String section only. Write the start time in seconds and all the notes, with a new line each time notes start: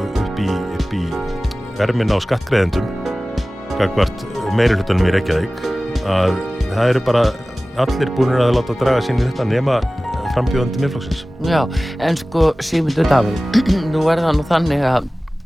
Already playing: B2 F#3 D#4 C#5
0.15 B2 F#3 G#4 A#4
2.74 B2 G#3 E4 C#5
4.99 A#3 G4 D#5
7.88 F#2 F#3 G#4 A#4